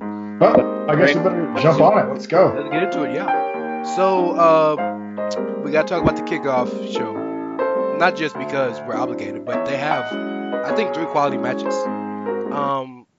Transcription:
0.01 0.51 G#2 medium
0.40 0.86 D#4 medium
0.40 0.86 C5 medium
0.40 0.91 D#5 loud
0.59 1.01 G#3 soft
0.59 1.01 A#3 medium
0.59 1.01 C4 soft
0.59 0.95 G4 medium
0.88 0.98 C5 medium
0.96 1.53 D4 medium
0.96 1.53 G4 medium
0.96 1.52 D5 loud
1.16 1.68 D#2 medium
1.55 1.74 C4 medium
1.55 1.74 G4 medium
1.55 2.11 C5 medium
1.75 2.18 G#3 medium
1.75 2.18 A#3 soft
1.75 2.18 C4 medium
1.75 2.18 G4 medium
2.33 2.86 D2 medium
2.33 2.73 E4 medium
2.33 2.73 A4 medium
2.33 2.73 C5 medium
2.33 2.76 E5 medium
2.71 3.35 F5 medium
2.75 3.31 F4 medium
2.75 3.31 C5 medium
2.92 3.36 F3 soft
2.92 3.36 C4 soft
2.92 3.36 D4 medium
3.28 4.51 G5 loud
3.33 4.53 G4 medium
3.33 4.53 A#4 medium
3.33 4.53 C#5 medium
3.54 4.08 D#2 medium
4.15 4.60 F3 medium
4.15 4.60 G3 soft
4.15 4.60 C#4 soft
4.15 4.61 D#4 medium
4.77 5.30 G#2 medium
4.77 4.86 C5 medium
4.77 4.87 F5 medium
5.17 5.35 C5 medium
5.17 5.35 D#5 medium
5.36 5.81 G3 soft
5.36 5.81 G#3 soft
5.36 5.81 A#3 soft
5.36 5.81 C4 soft
5.36 5.75 G4 medium
5.36 5.75 A#4 medium
5.78 5.84 G#4 medium
5.78 5.83 C5 medium
5.95 6.49 D#2 medium
5.95 6.53 D#4 medium
5.95 6.52 G#4 medium
6.56 6.99 G3 soft
6.56 7.00 G#3 soft
6.56 7.00 A#3 soft
6.56 7.00 C4 medium
6.95 7.53 E4 medium
6.95 7.52 A4 medium
7.15 7.68 A1 medium
7.59 8.74 A4 medium
7.59 8.73 C5 loud
7.75 8.18 G3 medium
7.75 8.19 A3 soft
7.75 8.19 C4 medium
8.35 8.86 D2 medium
8.92 9.35 F#3 medium
8.92 9.35 C4 soft
8.92 9.36 D4 medium
8.92 9.36 E4 medium
9.47 9.52 D#5 medium
9.52 10.04 E2 medium
9.52 9.90 C#5 medium
9.52 9.94 E5 loud
9.91 10.46 D#5 medium
9.91 10.52 F#5 loud
10.10 10.53 F#3 soft
10.10 10.53 G#3 soft
10.10 10.53 C#4 soft
10.10 10.53 E4 medium
10.52 10.69 B4 medium
10.52 10.70 D#5 medium
10.68 11.21 B1 medium
10.68 11.64 G#4 medium
10.68 11.71 C#5 medium
11.26 11.70 F#3 medium
11.26 11.70 G#3 soft
11.26 11.70 C#4 soft
11.26 11.70 E4 medium
11.65 12.23 G#4 medium
11.65 12.28 C5 loud
11.85 12.38 G#2 medium
11.85 12.38 C4 medium
12.26 12.45 F#4 medium
12.26 12.69 A#4 medium
12.45 12.69 G#3 soft
12.45 12.69 A#3 soft
12.45 12.69 C4 soft
12.45 12.69 F#4 soft

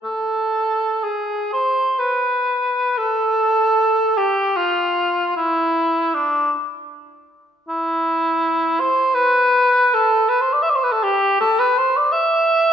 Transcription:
0.04 1.05 A4 medium
1.04 1.51 G#4 soft
1.53 2.00 C5 medium
1.99 2.99 B4 medium
2.98 4.19 A4 medium
4.17 4.58 G4 medium
4.57 5.34 F4 medium
5.36 6.16 E4 medium
6.14 6.52 D4 medium
7.69 8.82 E4 medium
8.80 9.16 C5 medium
9.14 9.96 B4 medium
9.94 10.31 A4 medium
10.29 10.42 B4 medium
10.41 10.54 C5 medium
10.53 10.64 D5 medium
10.63 10.72 E5 medium
10.70 10.77 D5 medium
10.75 10.85 C5 medium
10.83 10.94 B4 medium
10.92 11.05 A4 medium
11.03 11.40 G4 medium
11.40 11.61 A4 medium
11.59 11.79 B4 medium
11.78 11.98 C5 medium
11.97 12.14 D5 medium
12.12 12.72 E5 loud

